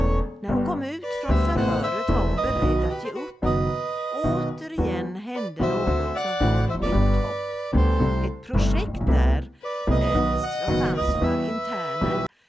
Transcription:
Already playing: upright bass E1, upright piano E1 E2 E3 A3 C#4 A4, violin A4, bandoneon C#5
0.48 upright bass G1, upright piano G1 G2 D3 G3 B3 G4
1.03 violin B4, bandoneon D5
1.28 upright bass D2, upright piano D2 D3 G3 B3 G4, violin C5, bandoneon E5
1.55 upright bass A1, upright piano A1 A2 C3 A3 B3 E4, violin C5, bandoneon F#5
1.82 violin C5, bandoneon E5
2.08 upright bass E1, upright piano E1 E2 C3 A3 B3 E4
2.36 violin B4, bandoneon D#5
2.42 upright bass G#1, upright piano G#1
2.48 upright piano A1, upright bass A1
2.55 upright piano A#1, upright bass A#1
2.62 upright piano B1 B2 D#3 F#3 B3 F#4, upright bass B1
2.90 violin G4, bandoneon B4
3.03 violin A4, bandoneon C5
3.15 violin F#4, bandoneon B4
3.42 upright piano F#1 F#2 D#3 F#3 B3 F#4, upright bass F#1, violin B4, bandoneon D#5
4.23 upright piano B1 B2 D#3 F#3 B3 F#4, upright bass B1
4.78 upright piano E2 E3 G3 B3 F#4, upright bass E2
5.35 violin B4, bandoneon D5
5.59 upright piano B1 B2 E3 G3 B3 F#4, upright bass B1, violin C5, bandoneon E5
5.87 upright piano D2 D3 A3 C4 F#4, upright bass D2
6.15 violin D5, bandoneon F#5
6.40 upright piano A1 A2 D3 A3 C4 F#4, upright bass A1
6.69 violin C5, bandoneon E5
6.74 upright bass E1, upright piano E2
6.80 upright bass F1, upright piano F2, violin B4, bandoneon D5
6.86 upright bass F#1, upright piano F#2
6.92 upright piano G1 G2 D3 G3 B3 G4, upright bass G1
7.73 upright piano D2 D3 G3 B3 G4, upright bass D2, violin A4
7.77 bandoneon C5
7.99 upright piano C2 C3 G3 A3 E4, upright bass C2
8.53 upright bass G1, upright piano G1 G2 C3 G3 A3 E4
8.87 upright bass A1, upright piano A1
8.94 upright piano A#1, upright bass A#1
9.01 upright piano B1, upright bass B1
9.07 upright bass C2, upright piano C2 C3 A3 B3 E4
9.62 violin B4, bandoneon D5
9.87 upright piano C2 C3 A3 B3 E4, upright bass C2, violin B4, bandoneon D#5
10.14 upright bass B1, upright piano B1 B2 D#3 F#3 B3 F#4
10.42 violin D#5, bandoneon F#5
10.67 upright bass F#1, upright piano F#1 F#2 D#3 F#3 B3 F#4
10.95 violin B4, bandoneon D#5
11.00 upright bass C#2, upright piano C#2
11.07 upright bass D2, upright piano D2
11.13 upright piano D#2, upright bass D#2
11.21 upright bass E2, upright piano E2 E3 G3 B3 G4, violin B4, bandoneon E5
12.01 upright piano B1 B2 E3 G3 B3 G4, upright bass B1

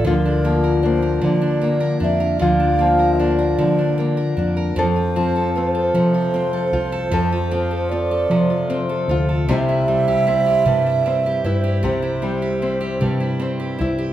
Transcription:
Already playing: nylon-string guitar F3, steel-string acoustic guitar A3 E4 A4
0.05 fretless electric bass D2, nylon-string guitar D3 F4, steel-string acoustic guitar F3, bansuri A#4
0.25 steel-string acoustic guitar D4
0.45 nylon-string guitar F3, steel-string acoustic guitar A#3
0.64 steel-string acoustic guitar A#4
0.83 nylon-string guitar A#3, steel-string acoustic guitar D4, bansuri D5
0.87 bansuri C5
1.02 steel-string acoustic guitar A#4
1.22 fretless electric bass D3, nylon-string guitar D3, steel-string acoustic guitar F3, bansuri D5
1.42 steel-string acoustic guitar D4
1.61 steel-string acoustic guitar A#3, nylon-string guitar A#3
1.80 steel-string acoustic guitar A#4
2.00 fretless electric bass F2, steel-string acoustic guitar D4, bansuri E5
2.04 nylon-string guitar D4
2.20 steel-string acoustic guitar A#4
2.39 fretless electric bass D2, nylon-string guitar D3 F4, steel-string acoustic guitar F3, bansuri F5
2.60 steel-string acoustic guitar D4
2.79 nylon-string guitar F3, steel-string acoustic guitar A#3
2.99 steel-string acoustic guitar A#4
3.19 nylon-string guitar A#3, steel-string acoustic guitar D4, bansuri D5
3.39 steel-string acoustic guitar A#4
3.58 fretless electric bass D3, nylon-string guitar D3, steel-string acoustic guitar F3
3.79 steel-string acoustic guitar D4
3.98 steel-string acoustic guitar A#3, nylon-string guitar A#3
4.17 steel-string acoustic guitar A#4
4.37 fretless electric bass F2, steel-string acoustic guitar D4, nylon-string guitar D4
4.57 steel-string acoustic guitar A#4
4.75 fretless electric bass F2, nylon-string guitar F2 A4, steel-string acoustic guitar F3, bansuri C5
4.96 steel-string acoustic guitar F4
5.16 nylon-string guitar F3, steel-string acoustic guitar C4
5.36 steel-string acoustic guitar A4
5.55 nylon-string guitar C4, steel-string acoustic guitar F4, bansuri B4
5.68 bansuri C5
5.75 steel-string acoustic guitar A4
5.94 nylon-string guitar C3, fretless electric bass F3, steel-string acoustic guitar F3
6.14 steel-string acoustic guitar F4
6.34 steel-string acoustic guitar C4, nylon-string guitar C4
6.53 steel-string acoustic guitar A4
6.72 fretless electric bass C2, nylon-string guitar F4, steel-string acoustic guitar F4
6.92 steel-string acoustic guitar A4
7.11 fretless electric bass F2, nylon-string guitar F2 A4, steel-string acoustic guitar F3
7.32 steel-string acoustic guitar F4
7.51 nylon-string guitar F3, steel-string acoustic guitar C4
7.71 steel-string acoustic guitar A4
7.90 nylon-string guitar C4, steel-string acoustic guitar F4, bansuri D5
8.11 steel-string acoustic guitar A4
8.30 nylon-string guitar C3, fretless electric bass F3, steel-string acoustic guitar F3
8.50 steel-string acoustic guitar F4
8.70 steel-string acoustic guitar C4, nylon-string guitar C4
8.89 steel-string acoustic guitar A4
9.08 fretless electric bass D2, steel-string acoustic guitar F4, nylon-string guitar F4, bansuri C5
9.29 steel-string acoustic guitar A4
9.48 fretless electric bass C2, nylon-string guitar C3 G3 C4 E4, steel-string acoustic guitar G3, bansuri E5
9.52 nylon-string guitar G4
9.69 steel-string acoustic guitar E4
9.88 nylon-string guitar G3, steel-string acoustic guitar C4
10.08 steel-string acoustic guitar G4
10.27 nylon-string guitar C4, steel-string acoustic guitar E4
10.46 steel-string acoustic guitar G4
10.66 nylon-string guitar G2, fretless electric bass C3, steel-string acoustic guitar G3
10.86 steel-string acoustic guitar E4
11.06 steel-string acoustic guitar C4, nylon-string guitar C4
11.26 steel-string acoustic guitar G4
11.44 fretless electric bass G2, steel-string acoustic guitar E4, nylon-string guitar E4, bansuri C5
11.64 steel-string acoustic guitar G4
11.83 fretless electric bass C2, nylon-string guitar C3 G4, steel-string acoustic guitar G3
12.02 steel-string acoustic guitar E4
12.22 nylon-string guitar G3, steel-string acoustic guitar C4
12.42 steel-string acoustic guitar G4
12.62 nylon-string guitar C4, steel-string acoustic guitar E4
12.81 steel-string acoustic guitar G4
13.01 nylon-string guitar G2, fretless electric bass C3, steel-string acoustic guitar G3
13.20 steel-string acoustic guitar E4
13.39 steel-string acoustic guitar C4, nylon-string guitar C4
13.60 steel-string acoustic guitar G4
13.79 fretless electric bass C2, steel-string acoustic guitar E4, nylon-string guitar E4, bansuri C5
13.98 steel-string acoustic guitar G4

